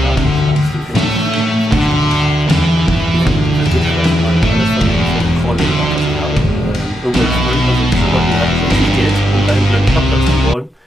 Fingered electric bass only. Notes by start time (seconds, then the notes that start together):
Already playing: C2
0.17 D2
0.94 A2
1.72 D2
2.49 E2
2.88 E2
3.26 D2
3.66 E2
4.42 A2
4.81 E1
5.19 E1
5.59 D2
6.36 E1
7.15 B1
7.92 E1
8.71 G1
9.87 C2